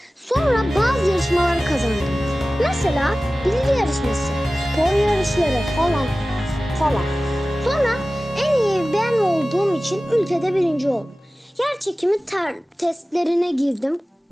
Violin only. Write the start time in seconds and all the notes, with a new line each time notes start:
0.70 D#5
0.79 C#5
1.19 F5
1.60 D#5
2.01 C#5
2.61 A#4
2.81 C5
3.02 C#5
4.06 C#5
4.46 F5
4.86 D#5
5.08 D#5
6.90 C#5